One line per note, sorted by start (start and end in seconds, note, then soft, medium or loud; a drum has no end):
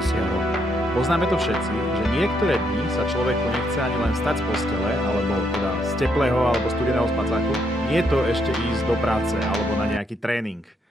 0.00 2.02 G3 medium
0.00 6.01 G3 medium
0.00 2.01 B3 medium
0.00 2.01 E4 medium
0.00 2.02 E4 medium
0.00 2.01 F#4 medium
0.00 2.02 F#4 medium
0.00 2.02 B4 medium
0.00 6.01 B4 medium
0.00 2.02 E5 medium
0.05 2.02 D2 medium
0.55 clap loud
1.42 clap soft
1.55 clap loud
2.05 4.02 D2 medium
2.05 6.02 G3 medium
2.05 6.02 B3 medium
2.05 6.01 B3 medium
2.05 6.02 D4 medium
2.05 6.01 D4 medium
2.05 6.02 B4 medium
2.05 4.03 D5 medium
2.05 6.02 D5 medium
2.55 clap loud
3.55 clap loud
4.05 6.02 D2 medium
4.05 6.03 E5 medium
4.55 clap loud
5.55 clap loud
6.05 8.02 D2 medium
6.05 9.98 E3 medium
6.05 9.98 A3 medium
6.05 9.98 C4 medium
6.05 9.98 E4 medium
6.05 9.98 A4 medium
6.05 9.98 C5 medium
6.05 9.98 E5 medium
6.55 clap loud
7.55 clap loud
8.05 9.98 D2 medium
8.55 clap loud
9.42 clap soft
9.55 clap loud